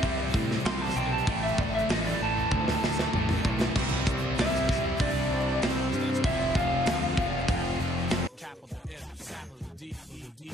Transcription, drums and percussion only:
0.03 kick medium
0.03 open hi-hat medium
0.34 kick medium
0.51 snare soft
0.65 snare loud
0.65 open hi-hat medium
1.27 kick loud
1.27 open hi-hat medium
1.58 kick medium
1.89 snare loud
1.89 open hi-hat medium
2.51 kick medium
2.51 high tom medium
2.68 snare medium
2.84 snare medium
2.99 snare medium
3.13 mid tom medium
3.29 mid tom medium
3.45 kick loud
3.61 snare medium
3.75 kick loud
3.75 crash loud
4.07 kick medium
4.38 snare loud
4.38 open hi-hat medium
4.69 kick medium
5.00 kick loud
5.00 open hi-hat medium
5.62 snare loud
5.62 open hi-hat medium
6.24 kick loud
6.24 open hi-hat medium
6.55 kick medium
6.86 snare loud
6.86 open hi-hat medium
7.17 kick medium
7.48 kick loud
7.48 open hi-hat medium
8.10 snare loud
8.10 open hi-hat medium

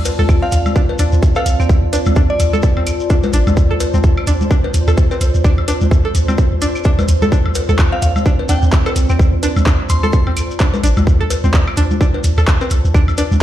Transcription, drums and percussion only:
0.05 closed hi-hat medium
0.05 cowbell medium
0.05 shekere medium
0.19 high conga medium
0.19 shekere soft
0.29 kick loud
0.29 claves medium
0.29 high woodblock soft
0.29 shekere medium
0.52 closed hi-hat medium
0.52 shekere medium
0.66 high conga medium
0.66 high woodblock medium
0.66 shekere soft
0.76 kick loud
0.76 shekere soft
0.89 cowbell medium
0.99 closed hi-hat medium
0.99 high woodblock soft
0.99 shekere medium
1.12 shekere soft
1.23 kick loud
1.23 closed hi-hat soft
1.23 shekere soft
1.35 cowbell loud
1.35 high woodblock medium
1.35 shekere soft
1.46 closed hi-hat medium
1.46 shekere medium
1.60 claves medium
1.60 shekere soft
1.69 kick loud
1.69 high woodblock soft
1.69 shekere soft
1.93 closed hi-hat medium
1.93 cowbell medium
1.93 shekere loud
2.06 high conga medium
2.06 high woodblock medium
2.06 shekere soft
2.16 kick loud
2.16 shekere medium
2.40 closed hi-hat loud
2.40 high woodblock soft
2.40 shekere medium
2.53 high conga medium
2.53 shekere soft
2.63 kick loud
2.63 shekere medium
2.77 high woodblock medium
2.87 closed hi-hat medium
2.87 claves medium
2.87 shekere medium
3.00 shekere soft
3.10 kick loud
3.10 closed hi-hat soft
3.10 high woodblock soft
3.10 shekere medium
3.23 cowbell loud
3.23 high conga medium
3.23 shekere soft
3.33 closed hi-hat medium
3.33 shekere medium
3.47 high conga medium
3.47 high woodblock medium
3.47 shekere soft
3.57 kick loud
3.57 shekere medium
3.80 closed hi-hat loud
3.80 cowbell medium
3.80 high woodblock soft
3.80 shekere medium
3.94 high conga medium
3.94 shekere soft
4.04 kick loud
4.04 shekere medium
4.17 claves medium
4.17 high woodblock medium
4.27 closed hi-hat medium
4.27 shekere medium
4.41 high conga medium
4.41 shekere soft
4.51 kick loud
4.51 high woodblock soft
4.51 shekere medium
4.64 cowbell medium
4.74 closed hi-hat medium
4.74 shekere medium
4.88 high woodblock medium
4.88 shekere soft
4.97 kick loud
4.97 closed hi-hat soft
4.97 shekere medium
5.11 cowbell medium
5.11 shekere soft
5.21 closed hi-hat loud
5.21 high woodblock soft
5.21 shekere medium
5.34 shekere soft
5.44 kick loud
5.44 claves medium
5.44 shekere medium
5.58 high woodblock medium
5.68 closed hi-hat loud
5.68 cowbell medium
5.68 shekere medium
5.81 high conga medium
5.81 shekere soft
5.91 kick loud
5.91 high woodblock soft
5.91 shekere medium
6.15 closed hi-hat medium
6.15 shekere medium
6.28 high conga medium
6.28 high woodblock medium
6.28 shekere soft
6.38 kick loud
6.38 shekere soft
6.62 closed hi-hat medium
6.62 high woodblock soft
6.62 shekere medium
6.75 claves medium
6.75 shekere soft
6.84 kick loud
6.84 closed hi-hat soft
6.84 shekere medium
6.99 cowbell medium
6.99 high conga medium
6.99 high woodblock medium
6.99 shekere soft
7.08 closed hi-hat medium
7.08 shekere loud
7.22 high conga medium
7.22 shekere soft
7.32 kick loud
7.32 shekere medium
7.46 high woodblock medium
7.55 closed hi-hat medium
7.55 cowbell medium
7.55 shekere loud
7.69 high conga medium
7.69 shekere soft
7.79 kick loud
7.79 clap medium
7.79 claves medium
7.79 high woodblock soft
7.79 shekere medium
8.02 closed hi-hat medium
8.02 shekere medium
8.16 high conga medium
8.16 high woodblock medium
8.16 shekere soft
8.26 kick loud
8.26 shekere medium
8.39 cowbell medium
8.49 closed hi-hat medium
8.49 high woodblock soft
8.49 shekere medium
8.63 shekere soft
8.72 kick loud
8.72 clap medium
8.72 closed hi-hat soft
8.72 shekere medium
8.86 cowbell medium
8.86 high woodblock medium
8.86 shekere soft
8.96 closed hi-hat medium
8.96 shekere medium
9.09 claves medium
9.09 shekere soft
9.19 kick loud
9.19 high woodblock soft
9.19 shekere soft
9.43 closed hi-hat medium
9.43 cowbell medium
9.43 shekere medium
9.56 high conga medium
9.56 high woodblock medium
9.56 shekere soft
9.66 kick loud
9.66 clap medium
9.66 shekere medium
9.89 closed hi-hat medium
9.89 high woodblock soft
9.89 shekere medium
10.03 high conga medium
10.03 shekere soft
10.13 kick loud
10.13 shekere medium
10.27 high woodblock medium
10.37 closed hi-hat medium
10.37 claves medium
10.37 shekere medium
10.51 shekere soft
10.60 kick loud
10.60 clap medium
10.60 closed hi-hat soft
10.60 high woodblock soft
10.60 shekere soft
10.74 cowbell medium
10.74 high conga medium
10.74 shekere soft
10.84 closed hi-hat medium
10.84 shekere medium
10.97 high conga medium
10.97 high woodblock medium
10.97 shekere soft
11.07 kick loud
11.07 shekere soft
11.30 closed hi-hat medium
11.30 cowbell medium
11.30 high woodblock soft
11.30 shekere medium
11.44 high conga medium
11.44 shekere soft
11.54 kick loud
11.54 clap medium
11.54 shekere soft
11.67 claves medium
11.67 high woodblock medium
11.77 closed hi-hat medium
11.77 shekere medium
11.91 high conga medium
11.91 shekere soft
12.01 kick loud
12.01 high woodblock soft
12.01 shekere medium
12.14 cowbell medium
12.24 closed hi-hat medium
12.24 shekere medium
12.38 high woodblock medium
12.38 shekere soft
12.48 kick loud
12.48 clap medium
12.48 closed hi-hat soft
12.48 shekere soft
12.61 cowbell loud
12.61 shekere soft
12.70 closed hi-hat medium
12.70 high woodblock soft
12.70 shekere medium
12.85 shekere soft
12.94 kick loud
12.94 claves medium
12.94 shekere medium
13.08 high woodblock medium
13.08 shekere soft
13.18 closed hi-hat medium
13.18 cowbell medium
13.18 shekere medium
13.32 high conga medium
13.32 shekere soft

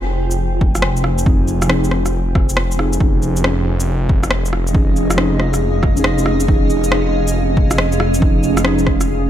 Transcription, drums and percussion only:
0.31 shaker medium
0.61 kick loud
0.75 cross-stick medium
0.75 shaker medium
0.82 cross-stick loud
0.97 shaker soft
1.04 cross-stick medium
1.18 shaker medium
1.26 kick loud
1.48 shaker soft
1.62 cross-stick medium
1.62 shaker medium
1.69 cross-stick loud
1.84 shaker soft
1.91 cross-stick medium
2.06 cross-stick soft
2.06 shaker medium
2.35 kick loud
2.35 cross-stick medium
2.49 shaker medium
2.57 cross-stick loud
2.71 shaker soft
2.79 cross-stick medium
2.93 shaker medium
3.00 kick loud
3.22 shaker soft
3.36 shaker medium
3.44 cross-stick loud
3.80 shaker medium
4.09 kick loud
4.23 cross-stick medium
4.23 shaker medium
4.31 cross-stick loud
4.45 shaker soft
4.53 cross-stick medium
4.67 shaker medium
4.75 kick loud
4.96 shaker soft
5.10 cross-stick medium
5.10 shaker medium
5.18 cross-stick loud
5.40 cross-stick medium
5.54 cross-stick soft
5.54 shaker medium
5.83 kick loud
5.83 cross-stick medium
5.97 shaker medium
6.04 cross-stick loud
6.18 shaker soft
6.26 cross-stick medium
6.40 shaker medium
6.48 kick loud
6.70 shaker soft
6.84 shaker medium
6.92 cross-stick loud
7.28 shaker medium
7.57 kick loud
7.71 cross-stick medium
7.71 shaker medium
7.78 cross-stick loud
7.92 shaker soft
8.00 cross-stick medium
8.14 shaker medium
8.22 kick loud
8.43 shaker soft
8.57 cross-stick medium
8.57 shaker medium
8.65 cross-stick loud
8.79 shaker soft
8.87 kick medium
8.87 cross-stick medium
9.01 cross-stick soft
9.01 shaker medium

